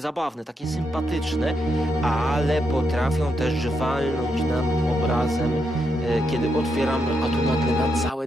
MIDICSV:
0, 0, Header, 1, 10, 480
1, 0, Start_track
1, 0, Key_signature, -6, "minor"
1, 0, Tempo, 688863
1, 437, Time_signature, 4, 2, 24, 8
1, 1875, Tempo, 678733
1, 5696, End_track
2, 0, Start_track
2, 0, Title_t, "Violin section"
2, 0, Program_c, 0, 48
2, 4272, Note_on_c, 0, 87, 44
2, 4273, Note_on_c, 0, 88, 44
2, 5696, Note_off_c, 0, 87, 0
2, 5696, Note_off_c, 0, 88, 0
2, 5696, End_track
3, 0, Start_track
3, 0, Title_t, "Violin section"
3, 0, Program_c, 1, 48
3, 437, Note_on_c, 1, 78, 39
3, 2329, Note_off_c, 1, 78, 0
3, 2358, Note_on_c, 1, 78, 44
3, 4245, Note_off_c, 1, 78, 0
3, 4275, Note_on_c, 1, 80, 53
3, 5696, Note_off_c, 1, 80, 0
3, 5696, End_track
4, 0, Start_track
4, 0, Title_t, "Ambient pad"
4, 0, Program_c, 2, 92
4, 440, Note_on_c, 2, 82, 46
4, 442, Note_on_c, 2, 66, 45
4, 446, Note_on_c, 2, 70, 41
4, 2331, Note_off_c, 2, 82, 0
4, 2332, Note_off_c, 2, 66, 0
4, 2334, Note_off_c, 2, 70, 0
4, 2353, Note_on_c, 2, 82, 47
4, 2354, Note_on_c, 2, 66, 49
4, 2357, Note_on_c, 2, 70, 49
4, 4243, Note_off_c, 2, 66, 0
4, 4243, Note_off_c, 2, 82, 0
4, 4245, Note_off_c, 2, 70, 0
4, 4279, Note_on_c, 2, 59, 49
4, 4282, Note_on_c, 2, 82, 48
4, 4283, Note_on_c, 2, 68, 49
4, 5696, Note_off_c, 2, 59, 0
4, 5696, Note_off_c, 2, 68, 0
4, 5696, Note_off_c, 2, 82, 0
4, 5696, End_track
5, 0, Start_track
5, 0, Title_t, "Violin section"
5, 0, Program_c, 3, 48
5, 438, Note_on_c, 3, 70, 34
5, 2330, Note_off_c, 3, 70, 0
5, 2362, Note_on_c, 3, 70, 40
5, 4247, Note_off_c, 3, 70, 0
5, 4277, Note_on_c, 3, 70, 45
5, 5696, Note_off_c, 3, 70, 0
5, 5696, End_track
6, 0, Start_track
6, 0, Title_t, "Viola section"
6, 0, Program_c, 4, 48
6, 442, Note_on_c, 4, 58, 35
6, 2332, Note_off_c, 4, 58, 0
6, 2359, Note_on_c, 4, 58, 43
6, 4246, Note_off_c, 4, 58, 0
6, 4274, Note_on_c, 4, 59, 47
6, 5696, Note_off_c, 4, 59, 0
6, 5696, End_track
7, 0, Start_track
7, 0, Title_t, "Analog synth bass"
7, 0, Program_c, 5, 38
7, 440, Note_on_c, 5, 51, 62
7, 584, Note_off_c, 5, 51, 0
7, 680, Note_on_c, 5, 63, 42
7, 824, Note_off_c, 5, 63, 0
7, 923, Note_on_c, 5, 63, 45
7, 1066, Note_off_c, 5, 63, 0
7, 1163, Note_on_c, 5, 51, 66
7, 1305, Note_off_c, 5, 51, 0
7, 1403, Note_on_c, 5, 51, 46
7, 1545, Note_off_c, 5, 51, 0
7, 1636, Note_on_c, 5, 51, 50
7, 1779, Note_off_c, 5, 51, 0
7, 1877, Note_on_c, 5, 51, 70
7, 2021, Note_off_c, 5, 51, 0
7, 2123, Note_on_c, 5, 51, 49
7, 2266, Note_off_c, 5, 51, 0
7, 2364, Note_on_c, 5, 51, 72
7, 2507, Note_off_c, 5, 51, 0
7, 2605, Note_on_c, 5, 63, 48
7, 2747, Note_off_c, 5, 63, 0
7, 2840, Note_on_c, 5, 63, 46
7, 2984, Note_off_c, 5, 63, 0
7, 3077, Note_on_c, 5, 51, 69
7, 3221, Note_off_c, 5, 51, 0
7, 3316, Note_on_c, 5, 51, 50
7, 3460, Note_off_c, 5, 51, 0
7, 3555, Note_on_c, 5, 51, 53
7, 3699, Note_off_c, 5, 51, 0
7, 3793, Note_on_c, 5, 51, 72
7, 3937, Note_off_c, 5, 51, 0
7, 4036, Note_on_c, 5, 51, 51
7, 4179, Note_off_c, 5, 51, 0
7, 4277, Note_on_c, 5, 51, 73
7, 4419, Note_off_c, 5, 51, 0
7, 4510, Note_on_c, 5, 63, 50
7, 4653, Note_off_c, 5, 63, 0
7, 4748, Note_on_c, 5, 63, 47
7, 4892, Note_off_c, 5, 63, 0
7, 4990, Note_on_c, 5, 51, 73
7, 5134, Note_off_c, 5, 51, 0
7, 5232, Note_on_c, 5, 51, 51
7, 5377, Note_off_c, 5, 51, 0
7, 5478, Note_on_c, 5, 51, 52
7, 5623, Note_off_c, 5, 51, 0
7, 5696, End_track
8, 0, Start_track
8, 0, Title_t, "Cello section"
8, 0, Program_c, 6, 48
8, 435, Note_on_c, 6, 39, 37
8, 2328, Note_off_c, 6, 39, 0
8, 2359, Note_on_c, 6, 39, 44
8, 4246, Note_off_c, 6, 39, 0
8, 4271, Note_on_c, 6, 39, 54
8, 5696, Note_off_c, 6, 39, 0
8, 5696, End_track
9, 0, Start_track
9, 0, Title_t, "Double bass section"
9, 0, Program_c, 7, 48
9, 436, Note_on_c, 7, 39, 42
9, 2329, Note_off_c, 7, 39, 0
9, 2358, Note_on_c, 7, 39, 50
9, 4246, Note_off_c, 7, 39, 0
9, 4272, Note_on_c, 7, 39, 57
9, 5696, Note_off_c, 7, 39, 0
9, 5696, End_track
10, 0, Start_track
10, 0, Title_t, "Sub bass"
10, 0, Program_c, 8, 38
10, 441, Note_on_c, 8, 39, 58
10, 2332, Note_off_c, 8, 39, 0
10, 2357, Note_on_c, 8, 39, 59
10, 4245, Note_off_c, 8, 39, 0
10, 4274, Note_on_c, 8, 39, 70
10, 5696, Note_off_c, 8, 39, 0
10, 5696, End_track
0, 0, End_of_file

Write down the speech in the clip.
zabawne, takie sympatyczne, ale potrafią też walnąć nam obrazem, e, kiedy otwieramy, a tu nagle na całe